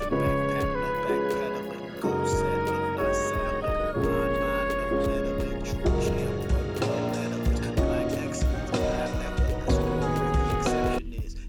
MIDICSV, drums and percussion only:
0, 0, Header, 1, 2, 480
1, 0, Start_track
1, 0, Key_signature, 6, "major"
1, 0, Tempo, 639659
1, 77, Time_signature, 6, 3, 24, 8
1, 8245, End_track
2, 0, Start_track
2, 0, Title_t, "Drums"
2, 4396, Note_on_c, 9, 42, 57
2, 4400, Note_on_c, 9, 36, 81
2, 4471, Note_off_c, 9, 42, 0
2, 4475, Note_off_c, 9, 36, 0
2, 4637, Note_on_c, 9, 42, 29
2, 4712, Note_off_c, 9, 42, 0
2, 4872, Note_on_c, 9, 42, 37
2, 4877, Note_on_c, 9, 36, 60
2, 4947, Note_off_c, 9, 42, 0
2, 4952, Note_off_c, 9, 36, 0
2, 5116, Note_on_c, 9, 42, 65
2, 5117, Note_on_c, 9, 37, 73
2, 5191, Note_off_c, 9, 42, 0
2, 5192, Note_off_c, 9, 37, 0
2, 5354, Note_on_c, 9, 42, 43
2, 5429, Note_off_c, 9, 42, 0
2, 5591, Note_on_c, 9, 42, 32
2, 5597, Note_on_c, 9, 36, 64
2, 5666, Note_off_c, 9, 42, 0
2, 5672, Note_off_c, 9, 36, 0
2, 5833, Note_on_c, 9, 42, 56
2, 5836, Note_on_c, 9, 36, 83
2, 5908, Note_off_c, 9, 42, 0
2, 5911, Note_off_c, 9, 36, 0
2, 6072, Note_on_c, 9, 42, 31
2, 6147, Note_off_c, 9, 42, 0
2, 6311, Note_on_c, 9, 42, 38
2, 6317, Note_on_c, 9, 36, 63
2, 6386, Note_off_c, 9, 42, 0
2, 6392, Note_off_c, 9, 36, 0
2, 6558, Note_on_c, 9, 42, 72
2, 6559, Note_on_c, 9, 37, 72
2, 6633, Note_off_c, 9, 42, 0
2, 6634, Note_off_c, 9, 37, 0
2, 6798, Note_on_c, 9, 42, 40
2, 6873, Note_off_c, 9, 42, 0
2, 7030, Note_on_c, 9, 42, 35
2, 7039, Note_on_c, 9, 36, 66
2, 7105, Note_off_c, 9, 42, 0
2, 7114, Note_off_c, 9, 36, 0
2, 7273, Note_on_c, 9, 42, 55
2, 7278, Note_on_c, 9, 36, 82
2, 7348, Note_off_c, 9, 42, 0
2, 7353, Note_off_c, 9, 36, 0
2, 7514, Note_on_c, 9, 42, 31
2, 7589, Note_off_c, 9, 42, 0
2, 7756, Note_on_c, 9, 42, 42
2, 7760, Note_on_c, 9, 36, 65
2, 7831, Note_off_c, 9, 42, 0
2, 7835, Note_off_c, 9, 36, 0
2, 7999, Note_on_c, 9, 42, 64
2, 8000, Note_on_c, 9, 37, 79
2, 8074, Note_off_c, 9, 42, 0
2, 8075, Note_off_c, 9, 37, 0
2, 8245, End_track
0, 0, End_of_file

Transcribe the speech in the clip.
No backpedaling. Gold set, nope, not settling. Mind, mind, no meddling. True champ, bro, gold medalist. Black excellence, rap effortless. Room where the exception is.